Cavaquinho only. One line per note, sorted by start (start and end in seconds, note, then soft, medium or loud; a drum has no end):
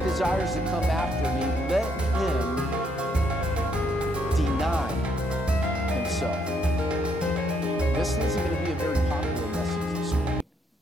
0.08 0.24 A#4 soft
0.08 0.23 C#5 medium
0.08 0.23 D#5 medium
0.24 0.38 D#4 medium
0.24 0.39 G#4 medium
0.24 0.39 C5 medium
0.24 0.39 F#5 medium
0.40 0.52 G#4 medium
0.40 0.52 C5 medium
0.40 0.52 F#5 medium
0.52 muted cavaquinho stroke soft
0.65 0.96 G#4 medium
0.65 0.96 C5 medium
0.65 0.95 F#5 medium
0.97 1.09 G#4 medium
0.97 1.10 C5 medium
0.97 1.11 F#5 medium
1.10 1.24 D#4 soft
1.10 1.24 G#4 soft
1.10 1.23 C5 medium
1.10 1.22 F#5 soft
1.23 1.40 G#4 medium
1.23 1.39 C5 medium
1.23 1.38 F#5 medium
1.40 1.67 F4 soft
1.40 1.67 C5 soft
1.40 1.68 C#5 medium
1.40 1.68 F5 medium
1.68 muted cavaquinho stroke soft
1.81 1.97 C5 medium
1.81 1.97 C#5 medium
1.81 1.96 F5 medium
1.98 2.12 F4 soft
1.98 2.13 C5 soft
1.98 2.13 C#5 soft
1.98 2.12 F5 medium
2.13 2.26 C5 medium
2.13 2.26 C#5 medium
2.13 2.27 F5 medium
2.26 2.41 F4 medium
2.26 2.40 C5 medium
2.26 2.40 C#5 medium
2.26 2.38 F5 medium
2.39 2.56 C5 soft
2.39 2.55 C#5 medium
2.39 2.54 F5 medium
2.57 2.70 F4 medium
2.57 2.71 C5 medium
2.57 2.71 C#5 medium
2.57 2.71 F5 medium
2.72 2.84 C5 medium
2.72 2.84 C#5 medium
2.72 2.85 F5 medium
2.85 muted cavaquinho stroke soft
2.98 3.28 C5 medium
2.98 3.28 C#5 medium
2.98 3.27 F5 medium
3.30 3.42 C5 medium
3.30 3.42 C#5 medium
3.30 3.43 F5 medium
3.42 3.57 F4 soft
3.42 3.57 C5 soft
3.42 3.56 C#5 soft
3.42 3.55 F5 soft
3.56 3.72 C5 medium
3.56 3.71 C#5 medium
3.56 3.71 F5 medium
3.72 3.99 F4 medium
3.72 4.00 A#4 medium
3.72 4.00 C#5 medium
3.72 4.01 G5 medium
4.01 muted cavaquinho stroke soft
4.14 4.30 A#4 soft
4.14 4.29 C#5 medium
4.14 4.29 G5 medium
4.31 4.44 F4 soft
4.31 4.45 A#4 soft
4.31 4.45 C#5 soft
4.31 4.45 G5 medium
4.46 4.58 A#4 medium
4.46 4.59 C#5 medium
4.46 4.59 G5 medium
4.58 4.73 F4 medium
4.58 4.73 A#4 medium
4.58 4.72 C#5 medium
4.58 4.71 G5 medium
4.72 4.88 A#4 medium
4.72 4.88 C#5 medium
4.72 4.87 G5 medium
4.88 5.02 E4 medium
4.88 5.03 A#4 medium
4.88 5.03 C5 medium
4.88 5.02 E5 medium
5.04 5.16 A#4 medium
5.04 5.16 C5 medium
5.04 5.17 E5 medium
5.17 muted cavaquinho stroke soft
5.30 5.60 A#4 medium
5.30 5.60 C5 medium
5.30 5.59 E5 medium
5.61 5.74 A#4 medium
5.61 5.75 C5 medium
5.61 5.75 E5 medium
5.74 5.89 E4 medium
5.74 5.89 A#4 soft
5.74 5.88 C5 medium
5.74 5.87 E5 soft
5.88 6.04 A#4 medium
5.88 6.03 C5 medium
5.88 6.03 E5 medium
6.05 6.31 F4 medium
6.05 6.32 G#4 medium
6.05 6.32 C5 medium
6.05 6.32 D#5 medium
6.33 muted cavaquinho stroke soft
6.46 6.62 G#4 medium
6.46 6.61 C5 medium
6.46 6.61 D#5 medium
6.62 6.76 F4 soft
6.62 6.77 G#4 soft
6.62 6.77 C5 medium
6.62 6.76 D#5 medium
6.77 6.90 G#4 medium
6.77 6.91 C5 medium
6.77 6.91 D#5 medium
6.90 7.05 F4 medium
6.90 7.05 G#4 medium
6.90 7.04 C5 medium
6.90 7.03 D#5 medium
7.04 7.20 G#4 medium
7.04 7.19 C5 medium
7.04 7.19 D#5 medium
7.21 7.34 F4 medium
7.21 7.35 G#4 medium
7.21 7.35 C5 medium
7.21 7.35 D#5 medium
7.36 7.48 G#4 medium
7.36 7.49 C5 medium
7.36 7.49 D#5 medium
7.49 muted cavaquinho stroke soft
7.62 7.93 G#4 medium
7.62 7.92 C5 medium
7.62 7.92 D#5 medium
7.94 8.06 G#4 medium
7.94 8.06 C5 medium
7.94 8.07 D#5 medium
8.06 8.21 F4 soft
8.06 8.21 G#4 soft
8.06 8.20 C5 medium
8.06 8.19 D#5 soft
8.20 8.36 G#4 medium
8.20 8.36 C5 medium
8.20 8.35 D#5 medium
8.37 8.64 F4 medium
8.37 8.64 G#4 medium
8.37 8.65 C5 medium
8.37 8.65 D#5 medium
8.65 muted cavaquinho stroke soft
8.78 8.94 G#4 medium
8.78 8.94 C5 soft
8.78 8.93 D#5 medium
8.95 9.09 F4 soft
8.95 9.09 G#4 soft
8.95 9.10 C5 soft
8.95 9.09 D#5 medium
9.10 9.23 G#4 medium
9.10 9.23 C5 medium
9.10 9.24 D#5 medium
9.23 9.37 F4 medium
9.23 9.37 G#4 medium
9.23 9.36 C5 medium
9.23 9.35 D#5 medium
9.36 9.52 G#4 soft
9.36 9.52 C5 medium
9.36 9.51 D#5 medium
9.53 9.67 F4 medium
9.53 9.67 G#4 medium
9.53 9.68 C5 medium
9.53 9.68 D#5 medium
9.69 9.81 G#4 medium
9.69 9.81 C5 medium
9.69 9.81 D#5 medium
9.82 muted cavaquinho stroke soft
9.95 10.25 G#4 medium
9.95 10.25 C5 medium
9.95 10.24 D#5 medium
10.27 10.40 G#4 medium
10.27 10.40 C5 medium
10.27 10.40 D#5 medium